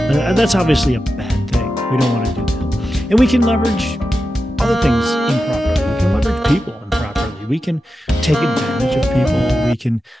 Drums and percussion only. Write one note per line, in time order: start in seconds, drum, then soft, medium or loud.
0.13 closed hi-hat soft
0.36 snare medium
0.36 closed hi-hat medium
0.59 closed hi-hat medium
0.82 kick medium
0.82 closed hi-hat medium
1.06 kick medium
1.06 closed hi-hat medium
1.30 kick medium
1.30 snare soft
1.30 closed hi-hat medium
1.53 kick medium
1.53 closed hi-hat medium
1.76 closed hi-hat medium
2.00 snare medium
2.00 closed hi-hat medium
2.25 snare soft
2.25 closed hi-hat medium
2.48 kick medium
2.48 closed hi-hat medium
2.71 closed hi-hat medium
2.95 kick medium
2.95 snare soft
2.95 closed hi-hat medium
3.17 kick medium
3.17 closed hi-hat medium
3.42 closed hi-hat medium
3.65 snare loud
3.65 closed hi-hat medium
3.88 closed hi-hat soft
4.12 kick medium
4.12 snare soft
4.12 closed hi-hat medium
4.35 kick medium
4.35 closed hi-hat soft
4.59 kick medium
4.59 closed hi-hat medium
4.82 kick medium
4.82 closed hi-hat medium
5.05 closed hi-hat medium
5.29 snare medium
5.29 closed hi-hat medium
5.53 closed hi-hat soft
5.76 kick loud
5.76 closed hi-hat medium
5.99 closed hi-hat medium
6.22 kick medium
6.22 snare soft
6.22 closed hi-hat medium
6.46 kick medium
6.46 snare medium
6.92 kick medium
6.92 snare medium
7.16 kick medium
7.16 snare medium
8.09 kick medium
8.09 crash medium
8.33 closed hi-hat soft
8.56 snare loud
8.56 closed hi-hat medium
8.80 closed hi-hat medium
9.03 kick medium
9.03 closed hi-hat medium
9.27 closed hi-hat medium
9.50 kick medium
9.50 closed hi-hat medium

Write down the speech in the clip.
Uh, that's obviously a bad thing. We don't want to do that, and we can leverage other things improperly. We can leverage people improperly. We can take advantage of people. We can